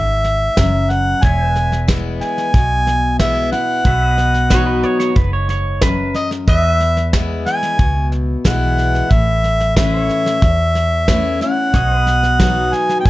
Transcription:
Already playing: fingered electric bass G#1, steel-string acoustic guitar G#2, pedal steel guitar C#5, harmonica E5
0.24 snare
0.57 fingered electric bass F#1, steel-string acoustic guitar F#2, kick, snare, hi-hat pedal
0.90 harmonica F#5, snare
1.22 fingered electric bass E1, steel-string acoustic guitar E2, pedal steel guitar C#5 E5, harmonica G#5, kick, snare
1.50 pedal steel guitar B4
1.56 snare
1.72 snare
1.88 steel-string acoustic guitar E3 G#3 B3 E4, kick, snare, hi-hat pedal
2.21 harmonica G#5, snare
2.38 snare
2.54 fingered electric bass B1, steel-string acoustic guitar B2, kick, snare
2.87 snare
3.19 steel-string acoustic guitar E3 G#3 B3 E4, harmonica E5, kick, snare, hi-hat pedal
3.52 steel-string acoustic guitar B3 E4, harmonica F#5, snare
3.85 fingered electric bass B1, steel-string acoustic guitar B2, pedal steel guitar B4 E5, kick, snare
4.07 pedal steel guitar D#5
4.18 snare
4.34 snare
4.50 steel-string acoustic guitar F#3 B3 D#4 F#4, clean electric guitar C#5, kick, snare, hi-hat pedal
4.67 clean electric guitar B4
4.83 clean electric guitar C#5, snare
5.00 clean electric guitar C#5, snare
5.16 fingered electric bass F#1, clean electric guitar B4, kick, snare
5.33 clean electric guitar C#5
5.49 clean electric guitar C#5, snare
5.81 steel-string acoustic guitar F#2, clean electric guitar B4, kick, snare, hi-hat pedal
6.14 harmonica D#5, snare
6.31 snare
6.47 fingered electric bass E2, steel-string acoustic guitar E2, pedal steel guitar B4 D#5, harmonica E5, kick, snare
6.69 pedal steel guitar E5
6.80 snare
6.97 snare
7.13 steel-string acoustic guitar E3 G#3 B3 E4, kick, snare, hi-hat pedal
7.46 harmonica G#5, snare
7.63 snare
7.79 fingered electric bass C#2, kick, snare
8.12 snare
8.44 fingered electric bass B1, steel-string acoustic guitar E3 G#3 B3 E4, harmonica F#5, kick, snare, hi-hat pedal
8.78 snare
8.95 snare
9.11 fingered electric bass A1, steel-string acoustic guitar A2, harmonica E5, kick, snare
9.44 snare
9.60 snare
9.76 steel-string acoustic guitar E3 A3 C#4 E4, pedal steel guitar B4 E5, harmonica E5, kick, snare, hi-hat pedal
10.01 pedal steel guitar C#5
10.09 snare
10.26 snare
10.42 fingered electric bass E2, steel-string acoustic guitar E2, kick, snare
10.75 snare
11.08 steel-string acoustic guitar E3 A3 C#4 E4, kick, snare, hi-hat pedal
11.41 steel-string acoustic guitar C#4 E4, harmonica F#5, snare
11.74 fingered electric bass B1, steel-string acoustic guitar B2, pedal steel guitar C#5 D#5, kick, snare
11.99 pedal steel guitar B4
12.07 snare
12.23 snare
12.40 steel-string acoustic guitar F#3 B3 D#4 F#4, kick, snare, hi-hat pedal
12.73 harmonica G#5, snare
12.89 snare
13.00 harmonica G5
13.05 fingered electric bass F#2, kick, snare

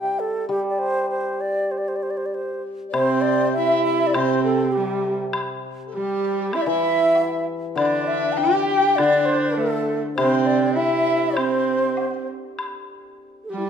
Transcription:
Already playing: hammered dulcimer G3, xiao G5
0.19 xiao A4
0.49 hammered dulcimer G3, xiao G4
0.70 xiao D5
0.79 xiao C5
1.10 xiao C5
1.41 xiao D5
1.71 xiao C5
1.78 xiao D5
1.88 xiao C5
1.96 xiao D5
2.03 xiao C5
2.10 xiao D5
2.17 xiao C5
2.26 xiao D5
2.34 xiao C5
2.88 xiao C5, dizi D5
2.93 hammered dulcimer C3, horsehead fiddle C4, dizi C5, high woodblock
3.21 xiao D5
3.53 xiao E5, dizi E5
3.58 horsehead fiddle E4
3.83 xiao E5, dizi E5
4.07 xiao D5, dizi D5
4.14 hammered dulcimer C3, horsehead fiddle C4, xiao C5, dizi C5, high woodblock
4.43 xiao A4, dizi A4
4.72 xiao G4, dizi G4
4.77 horsehead fiddle G3
5.33 high woodblock
5.87 dizi A4
5.93 horsehead fiddle G3, xiao G4, dizi G4
6.53 horsehead fiddle E4, dizi E5, xiao E5, high woodblock
6.62 xiao D5
6.66 hammered dulcimer E3, horsehead fiddle E4, dizi E5, xiao E5
7.15 low woodblock
7.76 hammered dulcimer D3, horsehead fiddle D4, dizi D5, xiao D5, high woodblock
8.07 xiao E5, dizi E5
8.32 xiao A5
8.37 horsehead fiddle G4, dizi G5, xiao G5
8.68 xiao G5, dizi G5
8.96 hammered dulcimer D3, horsehead fiddle D4, xiao D5, dizi D5, high woodblock
9.26 xiao C5
9.30 dizi C5
9.52 xiao A4, dizi C5
9.57 horsehead fiddle A3, dizi A4
10.16 hammered dulcimer C3, horsehead fiddle C4, xiao C5, dizi C5, high woodblock
10.46 xiao D5
10.75 horsehead fiddle E4, xiao E5, dizi E5
11.30 dizi D5
11.35 horsehead fiddle C4, xiao C5, dizi C5, high woodblock
11.97 low woodblock
12.59 high woodblock
13.44 xiao A4
13.50 horsehead fiddle G3, xiao G4, dizi G4
13.58 dizi E4
13.65 dizi G4

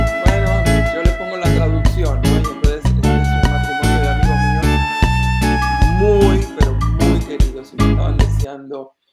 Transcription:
Already playing: flute E5
0.07 closed hi-hat
0.26 fingered electric bass G#1, kick, cross-stick, closed hi-hat
0.46 fingered electric bass A1, closed hi-hat
0.65 fingered electric bass A1, clean electric guitar E3 A3 C#4 G#4, closed hi-hat, tambourine
0.85 muted clean electric guitar stroke, closed hi-hat
1.05 kick, closed hi-hat
1.44 fingered electric bass G#1, clean electric guitar E3 A3 C#4 G#4, closed hi-hat, tambourine
1.85 fingered electric bass G#1, kick, cross-stick, closed hi-hat
2.05 closed hi-hat
2.23 fingered electric bass A1, clean electric guitar E3 A3 C#4 G#4, closed hi-hat, tambourine
2.44 closed hi-hat, high woodblock
2.64 kick, closed hi-hat
2.85 fingered electric bass B1, cross-stick
3.03 fingered electric bass C#2, clean electric guitar A3 D4 F#4 A4, flute F#5, closed hi-hat, tambourine
3.24 closed hi-hat
3.43 fingered electric bass B1, kick, cross-stick, closed hi-hat
3.64 closed hi-hat
3.82 fingered electric bass A1, clean electric guitar A3 D4 F#4 A4, closed hi-hat, tambourine
4.03 muted clean electric guitar stroke, closed hi-hat
4.23 fingered electric bass B1, flute G#5, kick, closed hi-hat
4.62 fingered electric bass C#2, clean electric guitar A3 D4 F#4 A4, flute A5, closed hi-hat, tambourine
5.02 fingered electric bass B1, kick, cross-stick, closed hi-hat
5.23 closed hi-hat
5.41 clean electric guitar A3 D4 F#4 A4, flute G#5, closed hi-hat, tambourine
5.62 closed hi-hat, high woodblock
5.82 fingered electric bass A1, kick, closed hi-hat
6.21 fingered electric bass A1, clean electric guitar G#3 C#4 E4 G#4, closed hi-hat, tambourine
6.42 closed hi-hat
6.61 fingered electric bass G#1, kick, cross-stick, closed hi-hat
6.81 fingered electric bass A1, closed hi-hat, high woodblock
7.00 fingered electric bass A1, clean electric guitar G#3 C#4 E4 G#4, cross-stick, closed hi-hat, tambourine
7.20 muted clean electric guitar stroke, closed hi-hat
7.40 kick, closed hi-hat
7.79 fingered electric bass G#1, clean electric guitar G#3 C#4 E4 G#4, closed hi-hat, tambourine, high woodblock
8.19 fingered electric bass G#1, kick, cross-stick, closed hi-hat
8.40 closed hi-hat

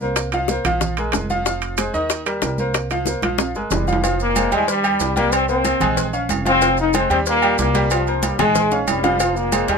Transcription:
Already playing: upright bass C2
0.00 grand piano A#3 A#4 C5, high conga, maracas
0.16 high bongo, high timbale, maracas
0.32 grand piano F3 F4 F5, high bongo, high conga, high timbale, maracas
0.48 grand piano A#3 A#4 C5, high bongo, high conga, maracas
0.64 upright bass A#1, grand piano F3 F4 F5, high conga, low conga, high timbale, maracas
0.81 high bongo, high conga, low conga, maracas
0.97 grand piano G#3 G#4 A#4, high bongo, high conga, high timbale, maracas
1.12 upright bass F1, high bongo, low bongo, high conga, high timbale, low timbale, maracas
1.30 grand piano F3 F4 F5, high bongo, high conga, maracas
1.46 grand piano F3 F4 F5, high bongo, maracas
1.62 high conga, high timbale, maracas
1.77 grand piano G#3 G#4 C5, high bongo, high conga, high timbale, maracas
1.93 upright bass D#2, grand piano D#3 D#4 D#5, high conga, maracas
2.10 high bongo, high conga, high timbale, maracas
2.26 grand piano G3 G4 A#4, high conga, high timbale, maracas
2.42 upright bass C2, grand piano G3 G4 A#4, high bongo, low bongo, high conga, high timbale, low timbale, maracas
2.58 grand piano A#3 A#4 C5, high conga, maracas
2.74 high bongo, high conga, high timbale, maracas
2.90 grand piano F3 F4 F5, high bongo, high conga, high timbale, maracas
3.06 grand piano A#3 A#4 C5, high bongo, high conga, maracas
3.22 upright bass A#1, grand piano F3 F4 F5, high conga, high timbale, maracas
3.38 high bongo, high conga, high timbale, maracas
3.55 upright bass G1, grand piano G#3 G#4 A#4, high bongo, maracas
3.71 upright bass F1, trombone section G2 G3, high bongo, low bongo, low conga, low timbale, maracas
3.87 grand piano F3 F4 F5, high bongo, low conga, maracas
3.93 low timbale
4.03 grand piano F3 F4 F5, trombone section F3 F4, cowbell, high conga, low agogo, maracas
4.20 trombone section A#2 A#3, high conga, maracas
4.36 grand piano G#3 G#4 C5, cowbell, high conga, low agogo, maracas
4.52 upright bass D#2, trombone section G#2 G#3, grand piano G3 G4 G5, cowbell, high conga, low agogo, maracas
4.68 trombone section G2 G3, cowbell, high conga, maracas
4.84 grand piano G3 G4 G5, high conga, low agogo, maracas
5.00 upright bass C2, cowbell, low timbale, maracas
5.16 trombone section A#2 A#3, grand piano G3 G4 G5, cowbell, high conga, maracas
5.32 trombone section C3 C4, cowbell, high conga, low agogo, maracas
5.49 trombone section C3 C4, grand piano A#3 A#4 C5, high conga, maracas
5.65 cowbell, high conga, low agogo, maracas
5.80 upright bass A#1, grand piano G#3 G#4 G#5, cowbell, high conga, low conga, low agogo, maracas
5.97 cowbell, high conga, low conga, maracas
6.13 grand piano C#4 C#5 F5, high conga, maracas
6.29 upright bass F1, cowbell, high conga, low timbale, low agogo, maracas
6.45 trombone section C3 C4, grand piano F3 F4 F5, cowbell, high conga, low agogo, maracas
6.61 grand piano F3 F4 F5, cowbell, low agogo, maracas
6.77 trombone section D#3 D#4, high conga, maracas
6.93 trombone section C3 C4, grand piano G#3 G#4 C5, cowbell, high conga, low agogo, maracas
7.10 upright bass D#2, trombone section C3 C4, grand piano G3 G4 G5, cowbell, high conga, low agogo, maracas
7.26 trombone section A#2 A#3, cowbell, high conga, maracas
7.42 grand piano G3 G4 G5, high conga, low agogo, maracas
7.58 upright bass C2, trombone section A#2 A#3, cowbell, high conga, low timbale, maracas
7.74 grand piano G3 G4 G5, cowbell, high conga, maracas
7.90 trombone section F3 F4, cowbell, low agogo, maracas
8.07 grand piano A#3 A#4 C5, high conga, maracas
8.23 trombone section G2 G3, cowbell, high conga, low agogo, maracas
8.39 upright bass A#1, trombone section G#2 G#3, grand piano G#3 G#4 G#5, cowbell, high bongo, high conga, low conga, low agogo, maracas
8.55 cowbell, high conga, low conga, maracas
8.71 grand piano C#4 C#5 F5, low bongo, high conga, maracas
8.87 upright bass F1, trombone section G2 G3, cowbell, high conga, low timbale, low agogo, maracas
9.03 grand piano F3 F4 F5, cowbell, low bongo, high conga, low agogo, maracas
9.19 grand piano F3 F4 F5, trombone section F3 F4, cowbell, high conga, low agogo, maracas
9.35 trombone section A#2 A#3, high conga, maracas
9.52 grand piano G#3 G#4 C5, cowbell, high conga, low agogo, maracas
9.68 upright bass D#2, trombone section G#2 G#3, grand piano G3 G4 G5, cowbell, high conga, low agogo, maracas

